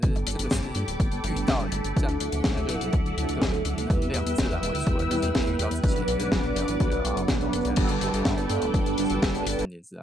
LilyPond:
<<
  \new Staff \with { instrumentName = "String machine" } { \time 4/4 \key g \major \tempo 4 = 124 << { <g'' b'' d'''>1 | <e'' fis'' d'''>1 | <e'' g'' e'''>1 | <d'' fis'' d'''>1 |
<g'' a'' d'''>1 | } \\ { a'1~ | a'1 | b'1~ | b'1 |
b'1 | } >> }
  \new Staff \with { instrumentName = "Analog polysynth" } { \time 4/4 \key g \major <g b d' a'>2~ <g b d' a'>8 <g b d' a'>4 <g b d' a'>8 | <fis d' e' a'>2~ <fis d' e' a'>8 <fis d' e' a'>4 <fis d' e' a'>8 | <g b e' b'>2~ <g b e' b'>8 <g b e' b'>4 <g b e' b'>8 | <fis b d' b'>2~ <fis b d' b'>8 <fis b d' a'>8 <fis b d' b'>16 <fis b d' b'>8. |
<g b d' a'>2~ <g b d' a'>8 <g b d' a'>4 <g b d' a'>8 | }
  \new Staff \with { instrumentName = "Analog synth bass" } { \clef bass \time 4/4 \key g \major g,,16 g,,16 g,,16 g,,16 g,16 g,,16 g,16 d,,16 g,,16 g,,16 g,,16 g,,16 g,,16 g,,16 g,,16 g,,16 | d,16 d,16 d,16 d,16 d,,16 d,16 d,,16 c,16 d,16 d,16 d,16 d,16 d,16 d,16 d,16 d,16 | e,16 e,16 e,16 e,16 e,,16 e,16 e,,16 d,16 e,16 e,16 e,16 e,16 e,16 e,16 e,16 e,16 | b,,16 b,,16 b,,16 b,,16 fis,,16 b,,16 fis,,16 a,,16 b,,16 b,,16 b,,16 fis,,16 b,,16 b,,16 fis,,16 b,,16 |
g,,16 g,,16 g,,16 g,,16 g,16 g,,16 g,16 d,,16 g,,16 g,,16 g,,16 g,,16 g,,16 g,,16 g,,16 g,,16 | }
  \new DrumStaff \with { instrumentName = "Drums" } \drummode { \time 4/4 <hh bd>16 hh16 hh16 hh16 <hh bd sn>16 hh16 hh16 hh16 <hh bd>16 hh16 hh16 hh16 <hh bd sn>16 hh16 hh16 hh16 | <hh bd>16 hh16 hh16 hh16 <hh bd sn>16 hh16 hh16 hh16 <hh bd>16 hh16 hh16 hh16 <hh bd sn>16 hh16 hh16 hh16 | <hh bd>16 hh16 hh16 hh16 <hh bd sn>16 hh16 hh16 hh16 <hh bd>16 hh16 hh16 hh16 <hh bd sn>16 hh16 hh16 hh16 | <hh bd>16 hh16 hh16 hh16 <hh bd sn>16 hh16 hh16 hh16 <hh bd>16 hh16 hh16 hh16 <hh bd sn>16 hh16 hh16 hh16 |
<cymc hh bd>16 hh16 hh16 hh16 <hh bd sn>16 hh16 hh16 hh16 <hh bd>16 hh16 hh16 hh16 <hh bd sn>16 hh16 hh16 hh16 | }
>>